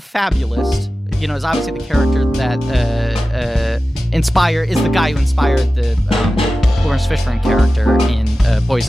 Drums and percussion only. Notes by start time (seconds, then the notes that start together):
0.31 kick, open hi-hat
0.72 closed hi-hat
1.12 kick, open hi-hat
1.53 cross-stick, closed hi-hat
1.79 open hi-hat
1.94 kick, open hi-hat
2.34 closed hi-hat
2.61 open hi-hat
2.75 kick, open hi-hat
3.15 cross-stick, closed hi-hat
3.41 open hi-hat
3.55 kick, open hi-hat
3.96 closed hi-hat
4.22 open hi-hat
4.35 kick, open hi-hat
4.76 cross-stick, closed hi-hat
5.02 open hi-hat
5.16 kick, open hi-hat
5.57 closed hi-hat
5.83 open hi-hat
6.11 snare
6.24 floor tom
6.37 snare
6.63 kick, crash
6.78 kick
7.18 closed hi-hat
7.45 open hi-hat
7.59 kick, open hi-hat
7.99 cross-stick, closed hi-hat
8.26 open hi-hat
8.40 kick, open hi-hat
8.80 closed hi-hat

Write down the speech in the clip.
fabulist, you know, is obviously the character that uh, uh, inspire is the guy who inspired the um, Laurence Fishburne character in uh, Boyz